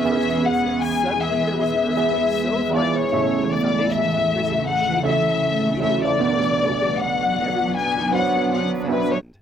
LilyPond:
<<
  \new Staff \with { instrumentName = "Violin section" } { \time 4/4 \key a \major \tempo 4 = 78 e''8 fis''8 gis''8 e''8 e''4. d''16 cis''16~ | cis''8 d''8 e''4 fis''8 e''4 e''16 d''16~ | d''4 fis''4 gis''8 fis''8 fis''8 b'16 cis''16 | }
  \new Staff \with { instrumentName = "Upright piano" } { \time 4/4 \key a \major <b e' gis' e''>2 r8 <b e' gis' e''>4 <b e' gis' e''>8 | <cis e' a' e''>2 r8 <cis' e' a' e''>4 <cis' e' a' e''>8 | <b d' fis' d''>2 r8 <b d' fis' c'' cis''>4 <b d' fis' e''>8 | }
  \new Staff \with { instrumentName = "Upright piano" } { \clef bass \time 4/4 \key a \major <e, e>1 | <a,, a,>1 | <b,, b,>1 | }
  \new Staff \with { instrumentName = "Ambient pad" } { \time 4/4 \key a \major << { <gis b gis'>1 | <cis a a'>1 | <b d' b'>1 | } \\ { e1~ | e1 | fis1 | } >> }
>>